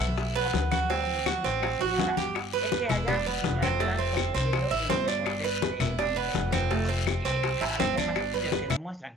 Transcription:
0.00 upright bass B1, cuban tres E4, high conga, short guiro
0.18 high bongo, high conga, long guiro
0.36 cuban tres B3, high conga
0.53 upright bass D2, high bongo, low bongo, high conga, short guiro
0.71 cuban tres F#4, high conga, short guiro, claves
0.90 cuban tres C4, high bongo, long guiro
1.09 high conga
1.26 cuban tres F#4, high bongo, high conga, short guiro, claves
1.44 upright bass A1, cuban tres C4, high bongo, high conga, short guiro
1.62 high bongo, high conga, long guiro, claves
1.81 upright bass A1, cuban tres F#4, high bongo, high conga
1.99 upright bass G1, high bongo, low bongo, high conga, short guiro
2.17 cuban tres G4, high bongo, high conga, short guiro
2.35 high bongo, high conga, long guiro, claves
2.53 cuban tres B4, high conga
2.72 high bongo, high conga, short guiro
2.89 upright bass E1, cuban tres E4, high conga, low conga, short guiro, claves
3.08 cuban tres D4, high bongo, high conga, low conga, long guiro
3.26 cuban tres B3, high conga
3.44 upright bass F1, high bongo, low bongo, high conga, short guiro
3.62 cuban tres C4, high conga, short guiro, claves
3.80 cuban tres A3, high bongo, high conga, long guiro
3.98 cuban tres C4, high conga
4.17 high bongo, high conga, short guiro, claves
4.34 upright bass C2, cuban tres C4, high bongo, high conga, short guiro
4.53 high bongo, high conga, long guiro, claves
4.71 upright bass A1, cuban tres E4, high bongo, high conga
4.89 upright bass G1, cuban tres C4, high bongo, low bongo, high conga, short guiro
5.08 cuban tres D4, high bongo, short guiro
5.26 high bongo, high conga, long guiro, claves
5.44 cuban tres B4, high conga
5.62 high bongo, high conga, short guiro
5.80 upright bass E1, cuban tres E4, high conga, low conga, short guiro, claves
5.98 cuban tres D4, high bongo, high conga, long guiro
6.16 cuban tres B3, high conga
6.34 upright bass F1, high bongo, low bongo, high conga, short guiro
6.52 cuban tres C4, high conga, short guiro, claves
6.71 cuban tres A3, high bongo, high conga, long guiro
6.89 cuban tres C4, high conga
7.07 high bongo, high conga, short guiro, claves
7.25 upright bass C2, cuban tres C4, high bongo, high conga, short guiro
7.43 high bongo, high conga, long guiro, claves
7.61 upright bass A1, cuban tres E4, high bongo, high conga
7.79 upright bass G1, cuban tres C4, high bongo, low bongo, high conga, short guiro
7.97 cuban tres D4, high bongo, high conga, short guiro
8.16 high bongo, high conga, long guiro, claves
8.34 cuban tres B4, high conga
8.52 high bongo, high conga, short guiro
8.70 upright bass E1, cuban tres E4, high conga, low conga, short guiro, claves

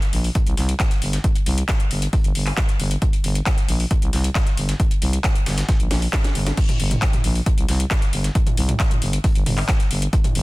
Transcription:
0.02 snare, closed hi-hat
0.13 fm bass A#1, closed hi-hat, open hi-hat
0.24 open hi-hat
0.35 kick, closed hi-hat
0.47 fm bass C2, closed hi-hat
0.57 fm bass C2, snare, closed hi-hat, open hi-hat
0.69 closed hi-hat
0.80 kick, snare, clap, closed hi-hat
0.91 snare, closed hi-hat
1.02 fm bass G1, closed hi-hat, open hi-hat
1.13 snare, closed hi-hat
1.24 kick, closed hi-hat
1.35 closed hi-hat
1.46 fm bass C2, closed hi-hat, open hi-hat
1.58 closed hi-hat
1.69 kick, snare, clap, closed hi-hat
1.80 closed hi-hat
1.91 fm bass G1, closed hi-hat, open hi-hat
2.02 closed hi-hat
2.13 kick, closed hi-hat, open hi-hat
2.24 fm bass G1, closed hi-hat
2.35 fm bass G1, closed hi-hat, open hi-hat
2.47 clap, open hi-hat
2.57 kick, snare, clap, closed hi-hat
2.69 snare, closed hi-hat
2.80 fm bass G1, closed hi-hat, open hi-hat
2.91 closed hi-hat
3.02 kick, closed hi-hat
3.13 closed hi-hat
3.24 fm bass G1, closed hi-hat, open hi-hat
3.35 closed hi-hat
3.46 kick, snare, clap, closed hi-hat
3.58 snare, closed hi-hat
3.69 fm bass A#1, closed hi-hat, open hi-hat
3.80 open hi-hat
3.91 kick, closed hi-hat
4.02 fm bass C2, closed hi-hat
4.13 fm bass C2, snare, closed hi-hat, open hi-hat
4.24 closed hi-hat
4.35 kick, snare, clap, closed hi-hat
4.47 snare, closed hi-hat
4.57 fm bass G1, closed hi-hat, open hi-hat
4.69 snare, closed hi-hat
4.80 kick, closed hi-hat
4.91 closed hi-hat
5.02 fm bass C2, closed hi-hat, open hi-hat
5.13 closed hi-hat
5.24 kick, snare, clap, closed hi-hat
5.35 closed hi-hat
5.46 fm bass G1, snare, closed hi-hat, open hi-hat
5.58 snare, closed hi-hat
5.69 kick, snare, closed hi-hat
5.80 fm bass A#1, closed hi-hat
5.91 fm bass A#1, snare, closed hi-hat, open hi-hat
6.02 open hi-hat
6.13 kick, snare, clap, closed hi-hat
6.24 snare, closed hi-hat
6.35 fm bass G1, closed hi-hat, open hi-hat
6.47 snare, closed hi-hat
6.57 kick, closed hi-hat, crash
6.69 closed hi-hat, mid tom
6.80 fm bass G1, closed hi-hat, open hi-hat
6.91 closed hi-hat, mid tom
7.02 kick, snare, clap, closed hi-hat
7.13 snare, closed hi-hat, mid tom
7.24 fm bass A#1, closed hi-hat, open hi-hat
7.35 open hi-hat
7.46 kick, closed hi-hat
7.58 fm bass C2, closed hi-hat
7.68 fm bass C2, snare, closed hi-hat, open hi-hat
7.80 closed hi-hat
7.91 kick, snare, clap, closed hi-hat
8.02 snare, closed hi-hat
8.13 fm bass G1, closed hi-hat, open hi-hat
8.24 snare, closed hi-hat
8.35 kick, closed hi-hat
8.47 closed hi-hat, mid tom
8.57 fm bass C2, closed hi-hat, open hi-hat
8.69 closed hi-hat, mid tom
8.80 kick, snare, clap, closed hi-hat
8.91 closed hi-hat, mid tom
9.02 fm bass G1, closed hi-hat, open hi-hat
9.13 closed hi-hat
9.24 kick, closed hi-hat, open hi-hat
9.35 fm bass G1, closed hi-hat
9.46 fm bass G1, closed hi-hat, mid tom, open hi-hat
9.58 clap, open hi-hat
9.69 kick, snare, clap, closed hi-hat
9.80 snare, closed hi-hat
9.91 fm bass G1, closed hi-hat, open hi-hat
10.02 closed hi-hat
10.13 kick, closed hi-hat
10.24 closed hi-hat, mid tom
10.35 fm bass G1, closed hi-hat, open hi-hat

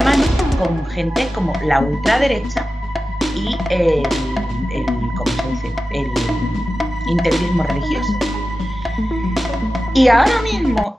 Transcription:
Already playing: sub bass A1, synth texture G#5
0.01 snare, closed hi-hat, percussion blips
0.05 snare, percussion blips
0.09 snare
0.13 sub bass E1, snare, closed hi-hat, percussion blips
0.18 snare, percussion blips
0.22 snare
0.26 synth pluck E4, kick, closed hi-hat
0.30 kick
0.33 kick
0.36 kick, closed hi-hat, high tom, percussion blips
0.39 kick
0.42 kick
0.46 kick
0.49 kick, closed hi-hat
0.52 synth pluck C#4, kick
0.65 sub bass G#1, synth pluck D#4, synth texture B5, percussion blips
0.91 synth pluck B3
1.16 snare, percussion blips
1.29 synth pluck G#3
1.55 synth pluck F#3, percussion blips
1.67 synth pluck D#4
1.80 synth pluck B3
1.93 synth pluck G#3
2.06 synth pluck F#3, snare, percussion blips
2.19 synth pluck D#4
2.44 synth pluck B3
2.57 percussion blips
2.83 synth pluck G#3
2.96 percussion blips
3.08 synth pluck F#3
3.21 synth pluck D#4, snare
3.34 synth pluck B3
3.47 synth pluck G#3, percussion blips
3.53 percussion blips
3.60 synth pluck F#3, percussion blips
3.66 percussion blips
3.72 synth pluck D#4
3.98 synth pluck B3
4.04 percussion blips
4.11 snare
4.37 synth pluck G#3, percussion blips
4.62 synth pluck F#3
4.75 synth pluck D#4
4.88 synth pluck B3, percussion blips
5.01 synth pluck G#3
5.13 synth pluck F#3
5.26 synth pluck D#4, snare
5.39 percussion blips
5.52 synth pluck B3
5.78 percussion blips
5.91 synth pluck G#3
6.16 synth pluck F#3, snare
6.29 synth pluck D#4, percussion blips
6.42 synth pluck B3
6.55 synth pluck G#3
6.67 synth pluck F#3
6.80 synth pluck D#4, percussion blips
7.06 synth pluck B3
7.19 percussion blips
7.31 snare
7.44 synth pluck G#3
7.70 synth pluck F#3, percussion blips
7.83 synth pluck D#4
7.95 synth pluck B3
8.08 synth pluck G#3
8.21 synth pluck D#4, snare, percussion blips
8.34 synth pluck G#4
8.60 synth pluck F#3
8.85 sub bass A1, percussion blips
8.98 synth pluck A3
9.11 synth pluck E4
9.24 synth pluck F#3
9.37 snare, percussion blips
9.45 percussion blips
9.49 synth pluck C#4
9.54 percussion blips
9.62 synth pluck A3
9.75 synth pluck F#3, percussion blips
9.88 synth pluck E4
10.14 synth pluck C#4
10.26 snare, percussion blips
10.52 synth pluck A3
10.65 synth pluck E4
10.77 synth pluck F#3, percussion blips

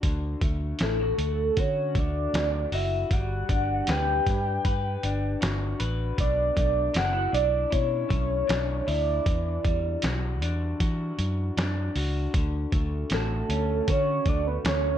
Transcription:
Already playing: clean electric guitar D4 F#4
0.03 fingered electric bass D2, clean electric guitar D3, kick, closed hi-hat
0.41 fingered electric bass D2, clean electric guitar A3, kick, closed hi-hat
0.79 fingered electric bass A1, clean electric guitar E4, soft synth lead A4, snare, closed hi-hat
1.00 clean electric guitar F#4
1.18 fingered electric bass D2, closed hi-hat
1.57 fingered electric bass D3, clean electric guitar F#4, soft synth lead C#5, kick, closed hi-hat
1.95 fingered electric bass D2, clean electric guitar A3, soft synth lead D5, kick, closed hi-hat
2.34 fingered electric bass D2, snare, closed hi-hat
2.72 fingered electric bass F#1, clean electric guitar F#4, soft synth lead E5, open hi-hat
3.11 fingered electric bass G1, clean electric guitar G3, soft synth lead F#5, kick, closed hi-hat
3.49 fingered electric bass G1, clean electric guitar D4, kick, closed hi-hat
3.87 fingered electric bass D2, clean electric guitar B4, soft synth lead G5, snare, closed hi-hat
4.26 fingered electric bass G2, kick, snare, closed hi-hat
4.65 fingered electric bass G2, clean electric guitar B4, kick, closed hi-hat
5.03 fingered electric bass G1, clean electric guitar D4, closed hi-hat
5.41 fingered electric bass G1, clean electric guitar F#4, snare, closed hi-hat
5.80 fingered electric bass A1, clean electric guitar B4, closed hi-hat
6.18 fingered electric bass B1, clean electric guitar B2, soft synth lead D5, kick, closed hi-hat
6.56 fingered electric bass B1, clean electric guitar A3, soft synth lead D5, kick, closed hi-hat
6.94 fingered electric bass F#1, clean electric guitar D4, soft synth lead F#5, snare, closed hi-hat
7.13 clean electric guitar E4
7.32 fingered electric bass B1, clean electric guitar D4, soft synth lead D5, closed hi-hat
7.70 fingered electric bass B2, clean electric guitar E4, soft synth lead C#5, kick, closed hi-hat
8.09 fingered electric bass B1, clean electric guitar A3, kick, closed hi-hat
8.47 fingered electric bass B1, clean electric guitar D4, snare, closed hi-hat
8.87 fingered electric bass D2, clean electric guitar E4, soft synth lead D5, open hi-hat
9.26 fingered electric bass E2, clean electric guitar E3, kick, closed hi-hat
9.64 fingered electric bass E2, clean electric guitar G3, kick, closed hi-hat
10.02 fingered electric bass B1, clean electric guitar F#4, snare, closed hi-hat
10.42 fingered electric bass E2, clean electric guitar D4, closed hi-hat
10.80 fingered electric bass E3, clean electric guitar F#4, kick, closed hi-hat
11.19 fingered electric bass F#2, closed hi-hat
11.57 fingered electric bass F#2, clean electric guitar D4, snare, closed hi-hat
11.95 fingered electric bass C#2, clean electric guitar F#4, open hi-hat
12.34 fingered electric bass D2, clean electric guitar D3, kick, closed hi-hat
12.72 fingered electric bass D2, clean electric guitar A3, kick, closed hi-hat
13.10 fingered electric bass A1, clean electric guitar F#4, soft synth lead A4, snare, closed hi-hat
13.49 fingered electric bass D2, clean electric guitar C#4, closed hi-hat
13.88 fingered electric bass D3, clean electric guitar F#4, soft synth lead C#5, kick, closed hi-hat
14.26 fingered electric bass D2, clean electric guitar A3, soft synth lead D5, kick, closed hi-hat
14.47 soft synth lead B4
14.64 fingered electric bass D2, clean electric guitar C#4, soft synth lead C#5, snare, closed hi-hat

